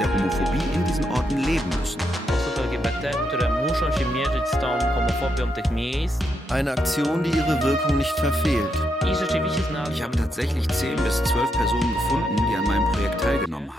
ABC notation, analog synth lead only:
X:1
M:4/4
L:1/8
Q:1/4=107
K:Bbm
V:1 name="Analog synth lead"
a6 z2 | z2 f e3 d e | f4 z4 | z2 f e2 e d e- |
e4 z4 | b b b2 b2 e d |]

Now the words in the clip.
der Homophobie in diesen Orten leben müssen. Eine Aktion, die ihre Wirkung nicht verfehlt. Ich habe tatsächlich zehn bis zwölf Personen gefunden, die an meinem Projekt teilgenommen